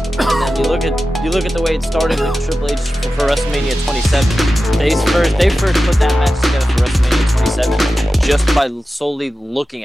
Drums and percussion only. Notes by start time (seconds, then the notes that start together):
0.04 closed hi-hat
0.13 closed hi-hat
0.22 closed hi-hat
0.30 closed hi-hat
0.47 closed hi-hat
0.56 closed hi-hat
0.64 closed hi-hat
0.81 closed hi-hat
0.98 closed hi-hat
1.15 closed hi-hat
1.32 closed hi-hat
1.41 closed hi-hat
1.49 closed hi-hat
1.58 closed hi-hat
1.66 closed hi-hat
1.83 closed hi-hat
1.92 closed hi-hat
2.00 closed hi-hat
2.18 closed hi-hat
2.35 closed hi-hat
2.52 closed hi-hat
2.69 closed hi-hat
2.77 closed hi-hat
2.86 closed hi-hat
2.94 closed hi-hat
3.03 closed hi-hat
3.20 closed hi-hat
3.28 closed hi-hat
3.37 closed hi-hat
3.54 closed hi-hat
3.71 closed hi-hat
3.88 closed hi-hat
4.05 kick, closed hi-hat, crash
4.13 snare, closed hi-hat
4.22 kick, snare, closed hi-hat, shaker
4.31 snare, closed hi-hat
4.39 snare, closed hi-hat
4.48 snare, shaker
4.56 closed hi-hat, shaker
4.65 closed hi-hat, shaker
4.73 closed hi-hat
4.90 closed hi-hat, shaker
4.99 snare
5.07 snare, closed hi-hat
5.16 closed hi-hat
5.24 snare, closed hi-hat, shaker
5.41 kick, closed hi-hat
5.50 snare, closed hi-hat
5.58 closed hi-hat, shaker
5.67 snare, closed hi-hat
5.75 snare, closed hi-hat
5.84 snare, shaker
5.92 kick, closed hi-hat, open hi-hat, shaker
6.01 closed hi-hat, shaker
6.10 snare, closed hi-hat
6.27 kick, closed hi-hat, shaker
6.44 snare, closed hi-hat
6.61 snare, closed hi-hat, shaker
6.69 snare
6.78 kick, closed hi-hat
6.86 snare, closed hi-hat
6.95 kick, snare, closed hi-hat, shaker
7.03 snare, closed hi-hat
7.12 snare, closed hi-hat
7.20 snare, shaker
7.29 closed hi-hat, shaker
7.37 closed hi-hat, shaker
7.46 closed hi-hat
7.63 closed hi-hat, shaker
7.71 snare
7.80 snare, closed hi-hat
7.89 closed hi-hat
7.97 snare, closed hi-hat, shaker
8.14 kick, closed hi-hat
8.23 snare, closed hi-hat
8.31 closed hi-hat, shaker
8.40 snare, closed hi-hat
8.48 snare, closed hi-hat
8.57 snare, shaker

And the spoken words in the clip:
and then you look at you look at the way it started with Triple H for, for WrestleMania Excuse me. 27. They first they first put that match together for WrestleMania 27 just by solely looking